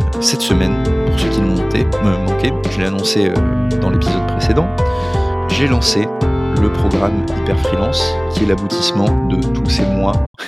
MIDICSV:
0, 0, Header, 1, 5, 480
1, 0, Start_track
1, 0, Key_signature, 0, "minor"
1, 0, Tempo, 714286
1, 337, Time_signature, 4, 2, 24, 8
1, 6899, End_track
2, 0, Start_track
2, 0, Title_t, "Saxophone section"
2, 0, Program_c, 0, 65
2, 345, Note_on_c, 0, 60, 110
2, 345, Note_on_c, 0, 64, 106
2, 345, Note_on_c, 0, 69, 111
2, 794, Note_off_c, 0, 60, 0
2, 794, Note_off_c, 0, 64, 0
2, 794, Note_off_c, 0, 69, 0
2, 808, Note_on_c, 0, 67, 93
2, 808, Note_on_c, 0, 69, 94
2, 808, Note_on_c, 0, 72, 97
2, 1004, Note_off_c, 0, 67, 0
2, 1004, Note_off_c, 0, 69, 0
2, 1004, Note_off_c, 0, 72, 0
2, 1061, Note_on_c, 0, 60, 89
2, 1061, Note_on_c, 0, 64, 88
2, 1061, Note_on_c, 0, 67, 98
2, 1251, Note_off_c, 0, 60, 0
2, 1251, Note_off_c, 0, 64, 0
2, 1251, Note_off_c, 0, 67, 0
2, 1300, Note_on_c, 0, 60, 102
2, 1300, Note_on_c, 0, 64, 98
2, 1300, Note_on_c, 0, 69, 109
2, 1491, Note_off_c, 0, 60, 0
2, 1491, Note_off_c, 0, 64, 0
2, 1491, Note_off_c, 0, 69, 0
2, 1542, Note_on_c, 0, 60, 87
2, 1542, Note_on_c, 0, 67, 93
2, 1543, Note_on_c, 0, 64, 79
2, 1732, Note_off_c, 0, 60, 0
2, 1732, Note_off_c, 0, 64, 0
2, 1732, Note_off_c, 0, 67, 0
2, 4175, Note_on_c, 0, 65, 109
2, 4175, Note_on_c, 0, 69, 123
2, 4176, Note_on_c, 0, 57, 110
2, 4629, Note_off_c, 0, 65, 0
2, 4629, Note_off_c, 0, 69, 0
2, 4630, Note_off_c, 0, 57, 0
2, 4657, Note_on_c, 0, 65, 91
2, 4657, Note_on_c, 0, 69, 92
2, 4657, Note_on_c, 0, 72, 95
2, 4849, Note_off_c, 0, 65, 0
2, 4849, Note_off_c, 0, 69, 0
2, 4849, Note_off_c, 0, 72, 0
2, 4909, Note_on_c, 0, 60, 86
2, 4909, Note_on_c, 0, 64, 88
2, 4909, Note_on_c, 0, 67, 98
2, 5096, Note_off_c, 0, 60, 0
2, 5096, Note_off_c, 0, 64, 0
2, 5096, Note_off_c, 0, 67, 0
2, 5149, Note_on_c, 0, 69, 110
2, 5150, Note_on_c, 0, 57, 91
2, 5150, Note_on_c, 0, 65, 99
2, 5336, Note_off_c, 0, 57, 0
2, 5336, Note_off_c, 0, 65, 0
2, 5336, Note_off_c, 0, 69, 0
2, 5375, Note_on_c, 0, 60, 88
2, 5375, Note_on_c, 0, 64, 86
2, 5375, Note_on_c, 0, 67, 94
2, 5568, Note_off_c, 0, 60, 0
2, 5568, Note_off_c, 0, 64, 0
2, 5568, Note_off_c, 0, 67, 0
2, 6899, End_track
3, 0, Start_track
3, 0, Title_t, "Upright piano"
3, 0, Program_c, 1, 0
3, 0, Control_c, 1, 64, 127
3, 0, Note_on_c, 1, 62, 94
3, 0, Note_on_c, 1, 69, 86
3, 0, Note_on_c, 1, 72, 104
3, 94, Note_off_c, 1, 62, 0
3, 94, Note_on_c, 1, 58, 83
3, 334, Note_on_c, 1, 48, 100
3, 336, Note_off_c, 1, 58, 0
3, 337, Note_off_c, 1, 69, 0
3, 337, Note_off_c, 1, 72, 0
3, 345, Control_c, 1, 64, 0
3, 470, Control_c, 1, 64, 127
3, 575, Note_on_c, 1, 57, 92
3, 824, Note_on_c, 1, 64, 85
3, 1296, Note_on_c, 1, 72, 93
3, 1531, Note_on_c, 1, 67, 80
3, 1535, Note_off_c, 1, 48, 0
3, 1776, Note_off_c, 1, 57, 0
3, 2020, Note_off_c, 1, 64, 0
3, 2021, Note_on_c, 1, 57, 77
3, 2254, Note_off_c, 1, 67, 0
3, 2257, Note_off_c, 1, 72, 0
3, 2257, Note_on_c, 1, 47, 103
3, 2259, Note_off_c, 1, 57, 0
3, 2265, Control_c, 1, 64, 0
3, 2373, Control_c, 1, 64, 127
3, 2496, Note_on_c, 1, 57, 74
3, 2731, Note_on_c, 1, 65, 95
3, 3215, Note_on_c, 1, 71, 99
3, 3456, Note_on_c, 1, 67, 85
3, 3457, Note_off_c, 1, 47, 0
3, 3696, Note_off_c, 1, 57, 0
3, 3934, Note_off_c, 1, 65, 0
3, 3938, Note_on_c, 1, 57, 73
3, 4176, Note_off_c, 1, 67, 0
3, 4176, Note_off_c, 1, 71, 0
3, 4178, Note_off_c, 1, 57, 0
3, 4180, Note_on_c, 1, 48, 96
3, 4184, Control_c, 1, 64, 0
3, 4285, Control_c, 1, 64, 127
3, 4418, Note_on_c, 1, 53, 78
3, 4661, Note_on_c, 1, 64, 94
3, 5138, Note_on_c, 1, 72, 104
3, 5373, Note_on_c, 1, 69, 82
3, 5379, Note_off_c, 1, 48, 0
3, 5618, Note_off_c, 1, 53, 0
3, 5855, Note_on_c, 1, 53, 83
3, 5859, Note_off_c, 1, 64, 0
3, 6095, Note_off_c, 1, 69, 0
3, 6096, Note_off_c, 1, 53, 0
3, 6097, Note_on_c, 1, 48, 94
3, 6098, Note_off_c, 1, 72, 0
3, 6107, Control_c, 1, 64, 0
3, 6218, Control_c, 1, 64, 127
3, 6340, Note_on_c, 1, 58, 77
3, 6572, Note_on_c, 1, 62, 89
3, 6899, Note_off_c, 1, 48, 0
3, 6899, Note_off_c, 1, 58, 0
3, 6899, Note_off_c, 1, 62, 0
3, 6899, End_track
4, 0, Start_track
4, 0, Title_t, "Fingered electric bass"
4, 0, Program_c, 2, 33
4, 337, Note_on_c, 2, 33, 101
4, 1030, Note_off_c, 2, 33, 0
4, 1060, Note_on_c, 2, 31, 95
4, 1900, Note_off_c, 2, 31, 0
4, 2258, Note_on_c, 2, 31, 118
4, 2951, Note_off_c, 2, 31, 0
4, 2979, Note_on_c, 2, 29, 99
4, 3819, Note_off_c, 2, 29, 0
4, 4178, Note_on_c, 2, 29, 108
4, 4870, Note_off_c, 2, 29, 0
4, 4900, Note_on_c, 2, 28, 98
4, 5740, Note_off_c, 2, 28, 0
4, 6098, Note_on_c, 2, 34, 114
4, 6790, Note_off_c, 2, 34, 0
4, 6819, Note_on_c, 2, 33, 98
4, 6899, Note_off_c, 2, 33, 0
4, 6899, End_track
5, 0, Start_track
5, 0, Title_t, "Drums"
5, 0, Note_on_c, 9, 36, 100
5, 3, Note_on_c, 9, 42, 56
5, 66, Note_off_c, 9, 36, 0
5, 70, Note_off_c, 9, 42, 0
5, 85, Note_on_c, 9, 42, 86
5, 153, Note_off_c, 9, 42, 0
5, 238, Note_on_c, 9, 42, 59
5, 305, Note_off_c, 9, 42, 0
5, 334, Note_on_c, 9, 42, 87
5, 336, Note_on_c, 9, 36, 126
5, 401, Note_off_c, 9, 42, 0
5, 403, Note_off_c, 9, 36, 0
5, 572, Note_on_c, 9, 42, 85
5, 577, Note_on_c, 9, 36, 100
5, 639, Note_off_c, 9, 42, 0
5, 644, Note_off_c, 9, 36, 0
5, 725, Note_on_c, 9, 36, 96
5, 792, Note_off_c, 9, 36, 0
5, 802, Note_on_c, 9, 42, 94
5, 820, Note_on_c, 9, 38, 99
5, 870, Note_off_c, 9, 42, 0
5, 887, Note_off_c, 9, 38, 0
5, 1050, Note_on_c, 9, 42, 71
5, 1117, Note_off_c, 9, 42, 0
5, 1212, Note_on_c, 9, 36, 87
5, 1279, Note_off_c, 9, 36, 0
5, 1292, Note_on_c, 9, 42, 102
5, 1359, Note_off_c, 9, 42, 0
5, 1531, Note_on_c, 9, 42, 79
5, 1598, Note_off_c, 9, 42, 0
5, 1772, Note_on_c, 9, 42, 106
5, 1783, Note_on_c, 9, 38, 110
5, 1839, Note_off_c, 9, 42, 0
5, 1850, Note_off_c, 9, 38, 0
5, 1925, Note_on_c, 9, 42, 57
5, 1992, Note_off_c, 9, 42, 0
5, 2007, Note_on_c, 9, 42, 89
5, 2074, Note_off_c, 9, 42, 0
5, 2255, Note_on_c, 9, 42, 90
5, 2256, Note_on_c, 9, 36, 127
5, 2322, Note_off_c, 9, 42, 0
5, 2323, Note_off_c, 9, 36, 0
5, 2492, Note_on_c, 9, 42, 85
5, 2559, Note_off_c, 9, 42, 0
5, 2645, Note_on_c, 9, 36, 94
5, 2712, Note_off_c, 9, 36, 0
5, 2723, Note_on_c, 9, 42, 90
5, 2740, Note_on_c, 9, 38, 99
5, 2790, Note_off_c, 9, 42, 0
5, 2808, Note_off_c, 9, 38, 0
5, 2970, Note_on_c, 9, 42, 69
5, 2977, Note_on_c, 9, 36, 101
5, 3038, Note_off_c, 9, 42, 0
5, 3044, Note_off_c, 9, 36, 0
5, 3213, Note_on_c, 9, 42, 104
5, 3220, Note_on_c, 9, 36, 97
5, 3281, Note_off_c, 9, 42, 0
5, 3288, Note_off_c, 9, 36, 0
5, 3370, Note_on_c, 9, 38, 35
5, 3437, Note_off_c, 9, 38, 0
5, 3451, Note_on_c, 9, 42, 81
5, 3454, Note_on_c, 9, 36, 92
5, 3518, Note_off_c, 9, 42, 0
5, 3522, Note_off_c, 9, 36, 0
5, 3693, Note_on_c, 9, 42, 106
5, 3703, Note_on_c, 9, 38, 110
5, 3760, Note_off_c, 9, 42, 0
5, 3770, Note_off_c, 9, 38, 0
5, 3839, Note_on_c, 9, 36, 104
5, 3844, Note_on_c, 9, 42, 57
5, 3906, Note_off_c, 9, 36, 0
5, 3911, Note_off_c, 9, 42, 0
5, 3926, Note_on_c, 9, 42, 85
5, 3993, Note_off_c, 9, 42, 0
5, 4174, Note_on_c, 9, 42, 86
5, 4176, Note_on_c, 9, 36, 123
5, 4242, Note_off_c, 9, 42, 0
5, 4243, Note_off_c, 9, 36, 0
5, 4412, Note_on_c, 9, 42, 86
5, 4417, Note_on_c, 9, 36, 106
5, 4479, Note_off_c, 9, 42, 0
5, 4484, Note_off_c, 9, 36, 0
5, 4565, Note_on_c, 9, 36, 96
5, 4632, Note_off_c, 9, 36, 0
5, 4643, Note_on_c, 9, 42, 92
5, 4660, Note_on_c, 9, 38, 99
5, 4710, Note_off_c, 9, 42, 0
5, 4727, Note_off_c, 9, 38, 0
5, 4890, Note_on_c, 9, 42, 70
5, 4957, Note_off_c, 9, 42, 0
5, 5051, Note_on_c, 9, 36, 87
5, 5119, Note_off_c, 9, 36, 0
5, 5132, Note_on_c, 9, 42, 100
5, 5199, Note_off_c, 9, 42, 0
5, 5370, Note_on_c, 9, 42, 80
5, 5437, Note_off_c, 9, 42, 0
5, 5613, Note_on_c, 9, 42, 104
5, 5623, Note_on_c, 9, 38, 112
5, 5680, Note_off_c, 9, 42, 0
5, 5690, Note_off_c, 9, 38, 0
5, 5765, Note_on_c, 9, 42, 56
5, 5832, Note_off_c, 9, 42, 0
5, 5846, Note_on_c, 9, 42, 87
5, 5914, Note_off_c, 9, 42, 0
5, 6095, Note_on_c, 9, 42, 85
5, 6096, Note_on_c, 9, 36, 127
5, 6162, Note_off_c, 9, 42, 0
5, 6163, Note_off_c, 9, 36, 0
5, 6332, Note_on_c, 9, 42, 87
5, 6399, Note_off_c, 9, 42, 0
5, 6485, Note_on_c, 9, 36, 97
5, 6489, Note_on_c, 9, 42, 58
5, 6552, Note_off_c, 9, 36, 0
5, 6556, Note_off_c, 9, 42, 0
5, 6563, Note_on_c, 9, 42, 92
5, 6580, Note_on_c, 9, 38, 99
5, 6630, Note_off_c, 9, 42, 0
5, 6647, Note_off_c, 9, 38, 0
5, 6810, Note_on_c, 9, 42, 71
5, 6817, Note_on_c, 9, 36, 104
5, 6877, Note_off_c, 9, 42, 0
5, 6884, Note_off_c, 9, 36, 0
5, 6899, End_track
0, 0, End_of_file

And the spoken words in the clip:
cette semaine, pour ceux qui l'ont monté, me manqué, je l'ai annoncé euh, dans l'épisode précédent, j'ai lancé le programme Hyper Freelance, qui est l'aboutissement de tous ces mois,